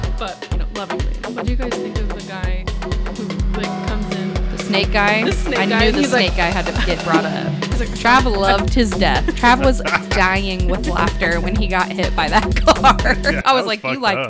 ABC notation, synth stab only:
X:1
M:4/4
L:1/16
Q:"Swing 16ths" 1/4=125
K:Em
V:1 name="Synth stab"
z12 z2 [G,B,EF] z | z12 z2 [G,B,EF] z | z12 z2 [G,B,EF] z | z16 |
z16 | z16 | z16 |]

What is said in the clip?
but you know, lovingly. What do you guys think of the guy who like comes in? The snake guy. The snake I guy, knew the he's like- snake guy had to get brought up. He's like, I Trav found- loved his death. Trav was dying with laughter when he got hit by that car. Yeah, I was was like, you fucked liked up.